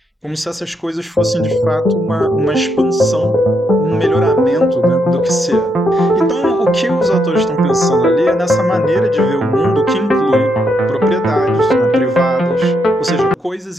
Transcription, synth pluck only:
0, 0, Header, 1, 2, 480
1, 0, Start_track
1, 0, Key_signature, 0, "minor"
1, 0, Tempo, 458015
1, 1225, Time_signature, 4, 2, 24, 8
1, 13981, End_track
2, 0, Start_track
2, 0, Title_t, "Synth pluck"
2, 0, Program_c, 0, 84
2, 1225, Note_on_c, 0, 45, 91
2, 1453, Note_off_c, 0, 45, 0
2, 1465, Note_on_c, 0, 45, 75
2, 1692, Note_off_c, 0, 45, 0
2, 1704, Note_on_c, 0, 45, 81
2, 1941, Note_on_c, 0, 55, 78
2, 2173, Note_off_c, 0, 45, 0
2, 2185, Note_on_c, 0, 45, 93
2, 2412, Note_off_c, 0, 45, 0
2, 2425, Note_on_c, 0, 45, 78
2, 2664, Note_on_c, 0, 60, 88
2, 2894, Note_off_c, 0, 60, 0
2, 2907, Note_on_c, 0, 60, 83
2, 3132, Note_off_c, 0, 45, 0
2, 3143, Note_off_c, 0, 55, 0
2, 3144, Note_on_c, 0, 45, 93
2, 3373, Note_off_c, 0, 45, 0
2, 3385, Note_on_c, 0, 45, 79
2, 3614, Note_off_c, 0, 45, 0
2, 3627, Note_on_c, 0, 45, 77
2, 3867, Note_on_c, 0, 55, 75
2, 4092, Note_off_c, 0, 45, 0
2, 4105, Note_on_c, 0, 45, 90
2, 4106, Note_off_c, 0, 60, 0
2, 4334, Note_off_c, 0, 45, 0
2, 4346, Note_on_c, 0, 45, 83
2, 4588, Note_on_c, 0, 60, 86
2, 4818, Note_off_c, 0, 60, 0
2, 4831, Note_on_c, 0, 60, 88
2, 5064, Note_on_c, 0, 53, 93
2, 5066, Note_off_c, 0, 45, 0
2, 5066, Note_off_c, 0, 55, 0
2, 5068, Note_off_c, 0, 60, 0
2, 5295, Note_off_c, 0, 53, 0
2, 5307, Note_on_c, 0, 53, 83
2, 5532, Note_off_c, 0, 53, 0
2, 5545, Note_on_c, 0, 53, 79
2, 5784, Note_on_c, 0, 57, 79
2, 6014, Note_off_c, 0, 53, 0
2, 6026, Note_on_c, 0, 53, 95
2, 6256, Note_off_c, 0, 53, 0
2, 6269, Note_on_c, 0, 53, 80
2, 6503, Note_on_c, 0, 64, 81
2, 6734, Note_off_c, 0, 64, 0
2, 6747, Note_on_c, 0, 64, 90
2, 6972, Note_off_c, 0, 53, 0
2, 6985, Note_off_c, 0, 57, 0
2, 6985, Note_on_c, 0, 53, 89
2, 7211, Note_off_c, 0, 53, 0
2, 7224, Note_on_c, 0, 53, 73
2, 7454, Note_off_c, 0, 53, 0
2, 7466, Note_on_c, 0, 53, 78
2, 7705, Note_on_c, 0, 57, 80
2, 7934, Note_off_c, 0, 53, 0
2, 7946, Note_off_c, 0, 64, 0
2, 7946, Note_on_c, 0, 53, 93
2, 8175, Note_off_c, 0, 53, 0
2, 8188, Note_on_c, 0, 53, 79
2, 8425, Note_on_c, 0, 64, 91
2, 8655, Note_off_c, 0, 64, 0
2, 8668, Note_on_c, 0, 64, 82
2, 8905, Note_off_c, 0, 57, 0
2, 8907, Note_off_c, 0, 53, 0
2, 8907, Note_off_c, 0, 64, 0
2, 8907, Note_on_c, 0, 45, 88
2, 9134, Note_off_c, 0, 45, 0
2, 9147, Note_on_c, 0, 45, 76
2, 9373, Note_off_c, 0, 45, 0
2, 9386, Note_on_c, 0, 45, 78
2, 9623, Note_on_c, 0, 55, 80
2, 9853, Note_off_c, 0, 45, 0
2, 9866, Note_on_c, 0, 45, 90
2, 10094, Note_off_c, 0, 45, 0
2, 10107, Note_on_c, 0, 45, 77
2, 10346, Note_on_c, 0, 60, 87
2, 10576, Note_off_c, 0, 60, 0
2, 10589, Note_on_c, 0, 60, 85
2, 10814, Note_off_c, 0, 45, 0
2, 10824, Note_off_c, 0, 55, 0
2, 10827, Note_on_c, 0, 45, 90
2, 11054, Note_off_c, 0, 45, 0
2, 11066, Note_on_c, 0, 45, 83
2, 11295, Note_off_c, 0, 45, 0
2, 11307, Note_on_c, 0, 45, 79
2, 11546, Note_on_c, 0, 55, 75
2, 11772, Note_off_c, 0, 45, 0
2, 11785, Note_on_c, 0, 45, 92
2, 11787, Note_off_c, 0, 60, 0
2, 12013, Note_off_c, 0, 45, 0
2, 12026, Note_on_c, 0, 45, 81
2, 12268, Note_on_c, 0, 60, 89
2, 12498, Note_off_c, 0, 60, 0
2, 12510, Note_on_c, 0, 60, 91
2, 12745, Note_on_c, 0, 53, 92
2, 12746, Note_off_c, 0, 45, 0
2, 12746, Note_off_c, 0, 55, 0
2, 12748, Note_off_c, 0, 60, 0
2, 12975, Note_off_c, 0, 53, 0
2, 12988, Note_on_c, 0, 53, 81
2, 13212, Note_off_c, 0, 53, 0
2, 13224, Note_on_c, 0, 53, 82
2, 13463, Note_on_c, 0, 57, 76
2, 13693, Note_off_c, 0, 53, 0
2, 13705, Note_on_c, 0, 53, 96
2, 13936, Note_off_c, 0, 53, 0
2, 13948, Note_on_c, 0, 53, 79
2, 13981, Note_off_c, 0, 53, 0
2, 13981, Note_off_c, 0, 57, 0
2, 13981, End_track
0, 0, End_of_file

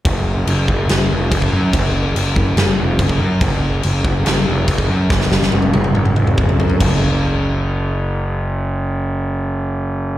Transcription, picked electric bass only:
0, 0, Header, 1, 2, 480
1, 0, Start_track
1, 0, Tempo, 421053
1, 66, Time_signature, 4, 2, 24, 8
1, 5346, Tempo, 425230
1, 11535, End_track
2, 0, Start_track
2, 0, Title_t, "Picked electric bass"
2, 0, Program_c, 0, 34
2, 61, Note_on_c, 0, 30, 98
2, 499, Note_off_c, 0, 30, 0
2, 537, Note_on_c, 0, 30, 87
2, 758, Note_off_c, 0, 30, 0
2, 785, Note_on_c, 0, 30, 95
2, 1003, Note_off_c, 0, 30, 0
2, 1023, Note_on_c, 0, 30, 96
2, 1241, Note_off_c, 0, 30, 0
2, 1270, Note_on_c, 0, 29, 87
2, 1485, Note_off_c, 0, 29, 0
2, 1504, Note_on_c, 0, 30, 92
2, 1721, Note_off_c, 0, 30, 0
2, 1750, Note_on_c, 0, 42, 91
2, 1964, Note_off_c, 0, 42, 0
2, 1978, Note_on_c, 0, 30, 96
2, 2416, Note_off_c, 0, 30, 0
2, 2456, Note_on_c, 0, 30, 90
2, 2676, Note_off_c, 0, 30, 0
2, 2697, Note_on_c, 0, 30, 95
2, 2917, Note_off_c, 0, 30, 0
2, 2929, Note_on_c, 0, 30, 97
2, 3153, Note_off_c, 0, 30, 0
2, 3177, Note_on_c, 0, 29, 87
2, 3397, Note_off_c, 0, 29, 0
2, 3406, Note_on_c, 0, 30, 99
2, 3631, Note_off_c, 0, 30, 0
2, 3653, Note_on_c, 0, 42, 100
2, 3875, Note_off_c, 0, 42, 0
2, 3887, Note_on_c, 0, 30, 95
2, 4331, Note_off_c, 0, 30, 0
2, 4386, Note_on_c, 0, 30, 92
2, 4603, Note_off_c, 0, 30, 0
2, 4614, Note_on_c, 0, 30, 95
2, 4837, Note_off_c, 0, 30, 0
2, 4853, Note_on_c, 0, 30, 94
2, 5077, Note_off_c, 0, 30, 0
2, 5101, Note_on_c, 0, 29, 95
2, 5322, Note_off_c, 0, 29, 0
2, 5335, Note_on_c, 0, 30, 101
2, 5558, Note_off_c, 0, 30, 0
2, 5581, Note_on_c, 0, 42, 90
2, 5800, Note_off_c, 0, 42, 0
2, 5816, Note_on_c, 0, 30, 97
2, 6255, Note_off_c, 0, 30, 0
2, 6298, Note_on_c, 0, 30, 88
2, 6518, Note_off_c, 0, 30, 0
2, 6534, Note_on_c, 0, 30, 95
2, 6756, Note_off_c, 0, 30, 0
2, 6780, Note_on_c, 0, 30, 100
2, 6999, Note_off_c, 0, 30, 0
2, 7012, Note_on_c, 0, 29, 83
2, 7235, Note_off_c, 0, 29, 0
2, 7254, Note_on_c, 0, 30, 95
2, 7476, Note_off_c, 0, 30, 0
2, 7489, Note_on_c, 0, 42, 93
2, 7714, Note_off_c, 0, 42, 0
2, 7742, Note_on_c, 0, 30, 101
2, 11535, Note_off_c, 0, 30, 0
2, 11535, End_track
0, 0, End_of_file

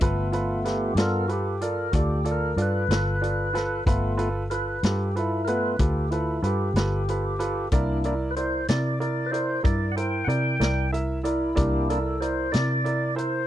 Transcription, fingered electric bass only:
0, 0, Header, 1, 2, 480
1, 0, Start_track
1, 0, Tempo, 641711
1, 12, Time_signature, 12, 3, 24, 8
1, 10075, End_track
2, 0, Start_track
2, 0, Title_t, "Fingered electric bass"
2, 0, Program_c, 0, 33
2, 7, Note_on_c, 0, 31, 88
2, 698, Note_off_c, 0, 31, 0
2, 711, Note_on_c, 0, 43, 106
2, 1410, Note_off_c, 0, 43, 0
2, 1446, Note_on_c, 0, 38, 98
2, 1898, Note_off_c, 0, 38, 0
2, 1919, Note_on_c, 0, 43, 77
2, 2145, Note_off_c, 0, 43, 0
2, 2160, Note_on_c, 0, 31, 84
2, 2855, Note_off_c, 0, 31, 0
2, 2888, Note_on_c, 0, 31, 79
2, 3579, Note_off_c, 0, 31, 0
2, 3614, Note_on_c, 0, 43, 94
2, 4303, Note_off_c, 0, 43, 0
2, 4332, Note_on_c, 0, 38, 84
2, 4782, Note_off_c, 0, 38, 0
2, 4807, Note_on_c, 0, 43, 70
2, 5030, Note_off_c, 0, 43, 0
2, 5041, Note_on_c, 0, 31, 84
2, 5738, Note_off_c, 0, 31, 0
2, 5778, Note_on_c, 0, 36, 86
2, 6467, Note_off_c, 0, 36, 0
2, 6498, Note_on_c, 0, 48, 88
2, 7187, Note_off_c, 0, 48, 0
2, 7212, Note_on_c, 0, 43, 86
2, 7664, Note_off_c, 0, 43, 0
2, 7686, Note_on_c, 0, 48, 78
2, 7911, Note_off_c, 0, 48, 0
2, 7930, Note_on_c, 0, 36, 89
2, 8624, Note_off_c, 0, 36, 0
2, 8656, Note_on_c, 0, 36, 90
2, 9346, Note_off_c, 0, 36, 0
2, 9383, Note_on_c, 0, 48, 97
2, 10070, Note_off_c, 0, 48, 0
2, 10075, End_track
0, 0, End_of_file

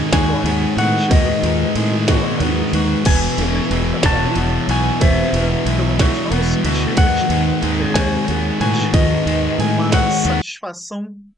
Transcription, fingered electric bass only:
0, 0, Header, 1, 2, 480
1, 0, Start_track
1, 0, Tempo, 653595
1, 810, Time_signature, 6, 3, 24, 8
1, 7650, End_track
2, 0, Start_track
2, 0, Title_t, "Fingered electric bass"
2, 0, Program_c, 0, 33
2, 91, Note_on_c, 0, 39, 103
2, 243, Note_off_c, 0, 39, 0
2, 321, Note_on_c, 0, 39, 93
2, 476, Note_off_c, 0, 39, 0
2, 565, Note_on_c, 0, 45, 101
2, 719, Note_off_c, 0, 45, 0
2, 814, Note_on_c, 0, 39, 91
2, 965, Note_off_c, 0, 39, 0
2, 1050, Note_on_c, 0, 39, 96
2, 1202, Note_off_c, 0, 39, 0
2, 1288, Note_on_c, 0, 45, 91
2, 1592, Note_off_c, 0, 45, 0
2, 1764, Note_on_c, 0, 39, 98
2, 1918, Note_off_c, 0, 39, 0
2, 2003, Note_on_c, 0, 39, 92
2, 2156, Note_off_c, 0, 39, 0
2, 2245, Note_on_c, 0, 28, 91
2, 2398, Note_off_c, 0, 28, 0
2, 2482, Note_on_c, 0, 28, 98
2, 2635, Note_off_c, 0, 28, 0
2, 2720, Note_on_c, 0, 28, 99
2, 2874, Note_off_c, 0, 28, 0
2, 2963, Note_on_c, 0, 28, 95
2, 3116, Note_off_c, 0, 28, 0
2, 3202, Note_on_c, 0, 28, 97
2, 3355, Note_off_c, 0, 28, 0
2, 3437, Note_on_c, 0, 35, 95
2, 3591, Note_off_c, 0, 35, 0
2, 3682, Note_on_c, 0, 28, 92
2, 3835, Note_off_c, 0, 28, 0
2, 3913, Note_on_c, 0, 28, 94
2, 4069, Note_off_c, 0, 28, 0
2, 4153, Note_on_c, 0, 35, 97
2, 4461, Note_off_c, 0, 35, 0
2, 4635, Note_on_c, 0, 28, 101
2, 4790, Note_off_c, 0, 28, 0
2, 4880, Note_on_c, 0, 38, 104
2, 5033, Note_off_c, 0, 38, 0
2, 5121, Note_on_c, 0, 39, 99
2, 5274, Note_off_c, 0, 39, 0
2, 5358, Note_on_c, 0, 39, 99
2, 5512, Note_off_c, 0, 39, 0
2, 5601, Note_on_c, 0, 39, 98
2, 5754, Note_off_c, 0, 39, 0
2, 5838, Note_on_c, 0, 39, 103
2, 5993, Note_off_c, 0, 39, 0
2, 6085, Note_on_c, 0, 39, 92
2, 6238, Note_off_c, 0, 39, 0
2, 6320, Note_on_c, 0, 45, 95
2, 6475, Note_off_c, 0, 45, 0
2, 6559, Note_on_c, 0, 39, 92
2, 6714, Note_off_c, 0, 39, 0
2, 6799, Note_on_c, 0, 39, 89
2, 6954, Note_off_c, 0, 39, 0
2, 7039, Note_on_c, 0, 45, 92
2, 7348, Note_off_c, 0, 45, 0
2, 7529, Note_on_c, 0, 39, 96
2, 7650, Note_off_c, 0, 39, 0
2, 7650, End_track
0, 0, End_of_file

